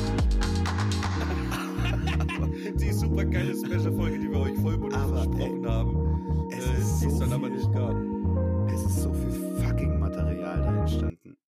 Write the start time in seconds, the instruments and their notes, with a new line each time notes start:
Already playing: tine electric piano G#3 C4 D#4 F#4 A#4, violin section G#4 G#5
0.06 fingered electric bass G#1, closed hi-hat
0.18 kick, closed hi-hat
0.31 muted fingered electric bass stroke, closed hi-hat
0.43 fingered electric bass F2, clap, open hi-hat
0.55 closed hi-hat
0.67 clap, closed hi-hat
0.80 fingered electric bass G#2, clap, closed hi-hat
0.92 fingered electric bass F2, open hi-hat
1.04 fingered electric bass F#2, clap, closed hi-hat
1.15 fingered electric bass D#2, tine electric piano F#3 C#4 D#4 F4 A#4, violin section A#4 A#5
1.40 fingered electric bass A#1
1.77 fingered electric bass A#1
2.02 fingered electric bass D#2
2.14 fingered electric bass D#2
2.38 fingered electric bass D#2
2.75 fingered electric bass C#2
2.87 fingered electric bass G#2, horn section G#4
2.99 fingered electric bass D#2
3.10 tine electric piano G#3 B3 D#4 F4 A#4
3.36 fingered electric bass C#3
3.73 fingered electric bass G#2
3.84 tine electric piano G#3 C4 D#4 F#4 A#4
3.97 fingered electric bass G#1, horn section A#4
4.21 muted fingered electric bass stroke
4.33 fingered electric bass F2, horn section G#4
4.46 muted fingered electric bass stroke
4.58 fingered electric bass G#2
4.70 fingered electric bass G#1
4.82 horn section G#4
4.95 fingered electric bass F#1
5.06 fingered electric bass D#2, tine electric piano F#3 C#4 D#4 F4 A#4
5.31 fingered electric bass A#1
5.68 fingered electric bass A#1
5.92 fingered electric bass D#2
6.04 fingered electric bass D#2
6.28 fingered electric bass D#2
6.65 fingered electric bass C#2
6.77 fingered electric bass G#2, horn section G#4
6.90 fingered electric bass D#2
7.00 tine electric piano G#3 B3 D#4 F4 A#4
7.26 fingered electric bass C#3
7.63 fingered electric bass G#2
7.74 tine electric piano G#3 C4 D#4 F#4 A#4
7.87 fingered electric bass G#1, horn section A#4
8.12 muted fingered electric bass stroke
8.23 fingered electric bass F2
8.36 horn section C5
8.60 fingered electric bass G#2
8.72 fingered electric bass F2
8.85 fingered electric bass F#2
8.96 fingered electric bass D#2, tine electric piano F#3 C#4 D#4 F4 A#4, violin section D#5 D#6
9.21 fingered electric bass A#1
9.58 fingered electric bass A#1
9.82 fingered electric bass D#2
9.94 fingered electric bass D#2
10.19 fingered electric bass D#2
10.55 fingered electric bass C#2
10.67 fingered electric bass G#2, horn section G#4
10.80 fingered electric bass D#2
10.91 tine electric piano G#3 B3 D#4 F4 A#4